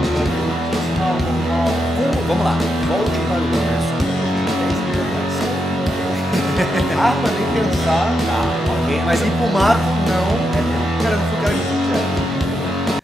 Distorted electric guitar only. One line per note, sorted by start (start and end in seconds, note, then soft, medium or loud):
0.02 0.26 C#3 medium
0.02 0.24 F#3 medium
0.24 0.73 E2 medium
0.24 0.50 B2 medium
0.24 0.49 E3 medium
0.49 0.74 B2 medium
0.49 0.76 E3 medium
0.74 1.67 E2 medium
0.74 0.98 B2 medium
0.74 0.96 E3 medium
0.97 1.44 B2 medium
0.97 1.42 E3 medium
1.42 1.67 B2 medium
1.42 1.69 E3 medium
1.67 2.11 E2 medium
1.67 2.13 B2 medium
1.67 2.14 E3 medium
2.12 2.58 E2 medium
2.12 2.37 B2 medium
2.12 2.35 E3 loud
2.36 2.60 B2 medium
2.36 2.61 E3 medium
2.59 3.06 E2 medium
2.59 2.83 B2 medium
2.59 2.82 E3 medium
2.82 3.31 B2 medium
2.82 3.29 E3 medium
3.30 3.53 B2 medium
3.30 3.55 E3 medium
3.53 3.98 E2 medium
3.53 3.99 B2 medium
3.53 4.01 E3 medium
3.99 4.45 F#2 medium
3.99 4.24 C#3 medium
3.99 4.22 F#3 loud
4.23 4.46 C#3 medium
4.23 4.47 F#3 medium
4.45 5.39 F#2 medium
4.45 4.72 C#3 medium
4.45 4.70 F#3 medium
4.70 5.18 C#3 medium
4.70 5.16 F#3 medium
5.17 5.40 C#3 medium
5.17 5.41 F#3 medium
5.40 5.85 F#2 medium
5.40 5.87 C#3 medium
5.40 5.88 F#3 medium
5.86 6.31 F#2 medium
5.86 6.10 C#3 medium
5.86 6.08 F#3 loud
6.09 6.33 C#3 medium
6.09 6.34 F#3 medium
6.33 6.79 F#2 medium
6.33 6.57 C#3 medium
6.33 6.55 F#3 medium
6.57 7.04 C#3 medium
6.57 7.02 F#3 medium
7.03 7.26 C#3 medium
7.03 7.27 F#3 medium
7.26 7.71 F#2 medium
7.26 7.72 C#3 medium
7.26 7.72 F#3 medium
7.72 8.21 E2 medium
7.72 7.97 B2 medium
7.72 7.96 E3 loud
7.96 8.21 B2 medium
7.96 8.23 E3 medium
8.22 9.13 E2 medium
8.22 8.45 B2 medium
8.22 8.43 E3 medium
8.44 8.91 B2 medium
8.44 8.89 E3 medium
8.90 9.14 B2 medium
8.90 9.15 E3 medium
9.13 9.58 E2 medium
9.13 9.59 B2 medium
9.13 9.61 E3 medium
9.59 10.06 E2 loud
9.59 9.85 B2 medium
9.59 9.84 E3 medium
9.84 10.09 B2 medium
9.84 10.10 E3 medium
10.09 10.54 E2 medium
10.09 10.33 B2 medium
10.09 10.31 E3 medium
10.31 10.79 B2 medium
10.31 10.77 E3 medium
10.78 11.01 B2 medium
10.78 11.04 E3 medium
11.01 11.46 E2 medium
11.01 11.46 B2 medium
11.01 11.50 E3 medium
11.47 11.93 F#2 medium
11.47 11.72 C#3 loud
11.47 11.71 F#3 loud
11.71 11.94 C#3 medium
11.71 11.95 F#3 medium
11.93 12.86 F#2 medium
11.93 12.18 C#3 medium
11.93 12.17 F#3 medium
12.17 12.65 C#3 medium
12.17 12.63 F#3 medium
12.64 12.87 C#3 medium
12.64 12.88 F#3 medium
12.87 12.99 F#2 medium
12.87 12.99 C#3 medium
12.87 12.99 F#3 medium